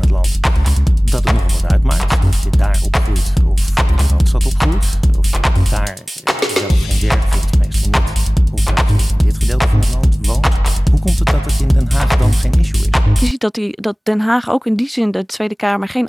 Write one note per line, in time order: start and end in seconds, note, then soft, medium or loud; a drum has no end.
0.03 kick loud
0.03 closed hi-hat medium
0.14 0.21 F#1 medium
0.24 0.31 F#1 loud
0.24 open hi-hat loud
0.35 0.42 F#1 medium
0.35 closed hi-hat medium
0.45 kick loud
0.45 clap loud
0.45 closed hi-hat medium
0.56 0.63 C#2 medium
0.56 closed hi-hat soft
0.66 0.73 C#2 loud
0.66 clap soft
0.66 open hi-hat loud
0.76 0.83 C#2 medium
0.76 closed hi-hat soft
0.87 kick loud
0.87 closed hi-hat medium
0.97 1.04 F#1 medium
0.97 closed hi-hat soft
1.08 1.15 F#1 loud
1.08 open hi-hat loud
1.18 1.25 F#1 medium
1.18 closed hi-hat soft
1.28 kick loud
1.28 clap loud
1.28 closed hi-hat medium
1.39 1.46 F#1 medium
1.39 closed hi-hat soft
1.49 1.56 F#1 loud
1.49 open hi-hat loud
1.60 1.67 F#1 medium
1.60 closed hi-hat soft
1.70 kick loud
1.70 closed hi-hat medium
1.81 1.88 F#1 medium
1.91 1.98 F#1 loud
1.91 open hi-hat loud
2.01 2.08 F#1 medium
2.01 clap soft
2.01 closed hi-hat medium
2.12 kick loud
2.12 clap loud
2.12 closed hi-hat medium
2.22 2.29 F#2 medium
2.22 open hi-hat medium
2.33 2.40 F#1 loud
2.33 open hi-hat loud
2.43 2.50 F#1 medium
2.43 closed hi-hat medium
2.53 kick loud
2.53 closed hi-hat medium
2.64 2.71 F#1 medium
2.64 closed hi-hat soft
2.74 2.81 F#1 loud
2.74 open hi-hat loud
2.85 2.92 F#1 medium
2.85 closed hi-hat medium
2.95 kick loud
2.95 clap loud
2.95 closed hi-hat medium
3.06 3.12 F#1 medium
3.06 closed hi-hat soft
3.16 3.23 F#1 loud
3.16 open hi-hat loud
3.26 3.33 F#1 medium
3.26 closed hi-hat medium
3.37 kick loud
3.37 closed hi-hat medium
3.47 3.54 F#1 medium
3.58 3.65 F#1 loud
3.58 open hi-hat loud
3.68 3.75 F#1 medium
3.68 closed hi-hat medium
3.78 kick loud
3.78 clap loud
3.78 closed hi-hat medium
3.89 3.96 C#2 medium
3.89 closed hi-hat soft
3.99 4.06 C#2 loud
3.99 clap soft
3.99 open hi-hat loud
4.10 4.17 C#2 medium
4.10 closed hi-hat medium
4.20 kick loud
4.20 closed hi-hat medium
4.31 4.37 F#1 medium
4.31 closed hi-hat soft
4.41 4.48 F#1 loud
4.41 open hi-hat loud
4.51 4.58 F#1 medium
4.51 closed hi-hat medium
4.62 kick loud
4.62 clap loud
4.62 closed hi-hat medium
4.72 4.79 F#1 medium
4.72 closed hi-hat soft
4.83 4.90 F#1 loud
4.83 open hi-hat loud
4.93 5.00 F#1 medium
4.93 closed hi-hat medium
5.03 kick loud
5.03 closed hi-hat medium
5.14 5.21 F#1 medium
5.14 closed hi-hat soft
5.24 5.31 F#1 loud
5.24 open hi-hat loud
5.35 5.42 F#1 medium
5.35 clap soft
5.35 closed hi-hat medium
5.45 kick loud
5.45 clap loud
5.45 closed hi-hat medium
5.55 5.62 F#2 medium
5.55 open hi-hat medium
5.66 5.73 F#1 loud
5.66 open hi-hat loud
5.76 5.83 F#1 medium
5.76 closed hi-hat medium
5.87 closed hi-hat medium
5.97 closed hi-hat soft
6.08 open hi-hat loud
6.18 closed hi-hat medium
6.28 snare medium
6.28 clap loud
6.28 closed hi-hat medium
6.39 snare medium
6.39 closed hi-hat soft
6.49 open hi-hat loud
6.56 snare loud
6.56 closed hi-hat medium
6.70 kick loud
6.70 closed hi-hat medium
6.70 crash loud
6.81 6.87 G#1 medium
6.81 closed hi-hat soft
6.91 6.98 G#1 loud
6.91 open hi-hat loud
7.01 7.08 G#1 medium
7.01 closed hi-hat medium
7.12 kick loud
7.12 clap loud
7.12 closed hi-hat medium
7.22 7.29 F#1 medium
7.22 closed hi-hat soft
7.33 7.40 F#1 loud
7.33 clap soft
7.33 open hi-hat loud
7.43 7.50 F#1 medium
7.43 closed hi-hat medium
7.53 kick loud
7.53 closed hi-hat medium
7.64 7.71 G#1 medium
7.64 closed hi-hat soft
7.74 7.81 G#1 loud
7.74 open hi-hat loud
7.85 7.92 G#1 medium
7.85 closed hi-hat medium
7.95 kick loud
7.95 clap loud
7.95 closed hi-hat medium
8.06 8.12 G#1 medium
8.16 8.23 G#1 loud
8.16 open hi-hat loud
8.26 8.33 G#1 medium
8.26 closed hi-hat medium
8.37 kick loud
8.37 closed hi-hat medium
8.47 8.54 G#1 medium
8.47 closed hi-hat soft
8.58 8.65 G#1 loud
8.58 open hi-hat loud
8.68 8.75 G#1 medium
8.68 clap soft
8.68 closed hi-hat medium
8.78 kick loud
8.78 clap loud
8.78 closed hi-hat medium
8.89 8.96 G#2 medium
8.89 open hi-hat medium
8.99 9.06 G#1 loud
8.99 open hi-hat loud
9.10 9.17 G#1 medium
9.10 closed hi-hat medium
9.20 kick loud
9.20 closed hi-hat medium
9.31 9.38 G#1 medium
9.31 closed hi-hat soft
9.41 9.48 G#1 loud
9.41 open hi-hat loud
9.51 9.58 G#1 medium
9.51 closed hi-hat medium
9.62 kick loud
9.62 clap loud
9.62 closed hi-hat medium
9.72 9.79 G#2 medium
9.83 9.90 F#1 loud
9.83 open hi-hat loud
9.93 10.00 F#1 medium
9.93 closed hi-hat medium
10.03 kick loud
10.03 closed hi-hat medium
10.14 10.21 G#1 medium
10.14 closed hi-hat soft
10.24 10.31 G#1 loud
10.24 open hi-hat loud
10.35 10.42 G#1 medium
10.35 closed hi-hat medium
10.45 kick loud
10.45 clap loud
10.45 closed hi-hat medium
10.56 10.62 F#1 medium
10.56 closed hi-hat soft
10.66 10.73 F#1 loud
10.66 clap soft
10.66 open hi-hat loud
10.76 10.83 F#1 medium
10.76 closed hi-hat medium
10.87 kick loud
10.87 closed hi-hat medium
10.97 11.04 G#1 medium
10.97 closed hi-hat soft
11.08 11.15 G#1 loud
11.08 open hi-hat loud
11.18 11.25 G#1 medium
11.18 closed hi-hat medium
11.28 kick loud
11.28 clap loud
11.28 closed hi-hat medium
11.39 11.46 G#1 medium
11.49 11.56 G#1 loud
11.49 open hi-hat loud
11.60 11.67 G#1 medium
11.60 closed hi-hat medium
11.70 kick loud
11.70 closed hi-hat medium
11.81 11.87 G#1 medium
11.81 closed hi-hat soft
11.91 11.98 G#1 loud
11.91 open hi-hat loud
12.01 12.08 G#1 medium
12.01 clap soft
12.01 closed hi-hat medium
12.12 kick loud
12.12 clap loud
12.12 closed hi-hat medium
12.22 12.29 G#2 medium
12.22 open hi-hat medium
12.33 12.40 G#1 loud
12.33 open hi-hat loud
12.43 12.50 G#1 medium
12.43 closed hi-hat medium
12.53 kick loud
12.53 closed hi-hat medium
12.64 12.71 G#1 medium
12.64 closed hi-hat soft
12.74 12.81 G#1 loud
12.74 open hi-hat loud
12.85 12.92 G#1 medium
12.85 closed hi-hat medium
12.95 kick loud
12.95 clap loud
12.95 closed hi-hat medium
13.06 13.12 G#2 medium
13.16 13.23 F#1 loud
13.16 open hi-hat loud
13.26 13.31 F#1 medium
13.26 closed hi-hat medium